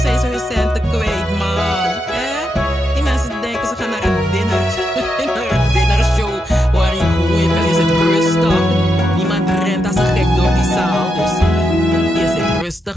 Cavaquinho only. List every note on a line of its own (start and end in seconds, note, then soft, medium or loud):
0.05 0.22 F#4 medium
0.05 0.22 B4 medium
0.05 0.22 D#5 medium
0.05 0.23 F#5 medium
0.33 0.47 F#4 soft
0.33 0.47 B4 soft
0.33 0.48 D#5 medium
0.33 0.48 F#5 medium
0.56 0.72 F#4 medium
0.56 0.73 B4 medium
0.56 0.73 D#5 medium
0.56 0.73 F#5 medium
1.07 1.22 E4 medium
1.07 1.23 G#4 medium
1.07 1.23 B4 medium
1.07 1.23 E5 medium
1.56 1.72 E4 medium
1.56 1.72 G#4 medium
1.56 1.73 B4 medium
1.56 1.73 E5 medium
1.83 1.97 E4 soft
1.83 1.97 G#4 soft
1.83 1.98 B4 soft
1.83 1.98 E5 medium
2.07 2.22 E4 medium
2.07 2.23 G#4 medium
2.07 2.23 B4 medium
2.07 2.23 E5 medium
2.55 2.71 E4 medium
2.55 2.71 G#4 medium
2.55 2.71 C#5 medium
2.55 2.72 E5 medium
3.05 3.21 E4 medium
3.05 3.21 G#4 medium
3.05 3.21 C#5 medium
3.05 3.21 E5 medium
3.30 3.44 E4 medium
3.30 3.45 G#4 medium
3.30 3.45 C#5 medium
3.30 3.45 E5 medium
3.53 3.69 E4 medium
3.53 3.70 G#4 medium
3.53 3.70 C#5 medium
3.53 3.70 E5 medium
3.78 3.93 E4 soft
3.78 3.94 G#4 medium
3.78 3.94 C#5 medium
3.78 3.94 E5 soft
4.03 4.19 F#4 medium
4.03 4.19 A#4 medium
4.03 4.19 C#5 medium
4.03 4.19 E5 medium
4.51 4.67 F#4 medium
4.51 4.68 A#4 medium
4.51 4.68 C#5 medium
4.51 4.68 E5 medium
4.77 4.92 F#4 medium
4.77 4.92 A#4 medium
4.77 4.93 C#5 medium
4.77 4.93 E5 soft
5.01 5.17 F#4 soft
5.01 5.17 A#4 medium
5.01 5.18 C#5 medium
5.01 5.18 E5 medium
5.27 5.41 F#4 soft
5.27 5.42 A#4 medium
5.27 5.42 C#5 soft
5.27 5.42 E5 medium
5.49 5.66 E4 medium
5.49 5.66 G#4 medium
5.49 5.66 B4 medium
5.49 5.66 E5 medium
5.99 6.16 E4 soft
5.99 6.16 G#4 medium
5.99 6.16 B4 medium
5.99 6.16 E5 medium
6.27 6.41 E4 soft
6.27 6.42 G#4 soft
6.27 6.42 B4 medium
6.27 6.42 E5 medium
6.50 6.66 D#4 soft
6.50 6.66 B4 medium
6.50 6.67 D#5 medium
6.50 6.67 F#5 medium
6.75 6.90 D#4 soft
6.75 6.90 B4 soft
6.75 6.91 D#5 soft
6.75 6.91 F#5 soft
7.00 7.16 E4 medium
7.00 7.16 G#4 medium
7.00 7.16 B4 medium
7.00 7.16 E5 medium
7.49 7.65 E4 soft
7.49 7.66 G#4 medium
7.49 7.66 B4 soft
7.49 7.66 E5 medium
7.75 7.89 E4 soft
7.75 7.90 G#4 soft
7.75 7.90 B4 medium
7.75 7.90 E5 medium
7.99 8.15 E4 medium
7.99 8.15 G#4 medium
7.99 8.15 B4 medium
7.99 8.16 E5 medium
8.25 8.39 E4 medium
8.25 8.40 G#4 medium
8.25 8.40 B4 medium
8.25 8.40 E5 medium
8.50 8.65 F#4 medium
8.50 8.65 A#4 medium
8.50 8.65 C#5 medium
8.50 8.65 F#5 medium
8.98 9.13 F#4 soft
8.98 9.14 A#4 medium
8.98 9.14 C#5 medium
8.98 9.14 F#5 medium
9.24 9.38 F#4 medium
9.24 9.38 A#4 medium
9.24 9.38 C#5 medium
9.24 9.38 F#5 medium
9.47 9.62 F#4 medium
9.47 9.63 A#4 medium
9.47 9.63 C#5 medium
9.47 9.64 F#5 medium
9.96 10.11 D#4 medium
9.96 10.11 B4 medium
9.96 10.12 D#5 medium
9.96 10.12 F#5 medium
10.44 10.60 D#4 medium
10.44 10.60 B4 medium
10.44 10.60 D#5 soft
10.44 10.61 F#5 medium
10.70 10.84 D#4 soft
10.70 10.85 B4 soft
10.70 10.85 D#5 medium
10.70 10.86 F#5 medium
10.92 11.08 D#4 medium
10.92 11.09 B4 soft
10.92 11.09 D#5 medium
10.92 11.09 F#5 medium
11.18 11.32 D#4 medium
11.18 11.32 B4 soft
11.18 11.33 D#5 soft
11.18 11.33 F#5 soft
11.40 11.57 E4 medium
11.40 11.58 G#4 medium
11.40 11.57 B4 medium
11.40 11.57 E5 medium
11.91 12.07 E4 soft
11.91 12.07 G#4 medium
11.91 12.07 B4 medium
11.91 12.07 E5 medium
12.15 12.30 E4 soft
12.15 12.30 G#4 medium
12.15 12.31 B4 medium
12.15 12.32 E5 medium
12.39 12.56 E4 medium
12.39 12.55 G#4 medium
12.39 12.56 B4 medium
12.39 12.56 E5 medium